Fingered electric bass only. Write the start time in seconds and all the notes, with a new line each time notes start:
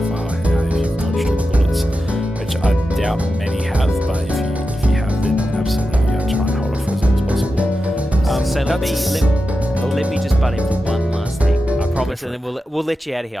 Already playing: A1
0.31 E2
0.46 E2
0.84 A1
1.00 E2
1.39 E2
1.54 E2
1.94 E2
2.08 A1
2.48 E2
2.64 E2
3.03 A1
3.19 E2
3.58 E2
3.73 E2
4.13 E2
4.29 D2
4.68 A1
4.83 A1
5.23 D2
5.38 A1
5.77 A1
5.92 A1
6.32 C2
6.47 C#2
6.86 G2
7.02 G2
7.42 C#2
7.56 F#2
7.97 D2
8.12 D2
8.51 C2
8.67 B1
9.06 F#2
9.21 F#2
9.60 B1
9.75 F#2
10.15 F#2
10.30 F#2
10.70 F#2
10.85 E2
11.25 B1
11.40 B1
11.79 E2
11.95 B1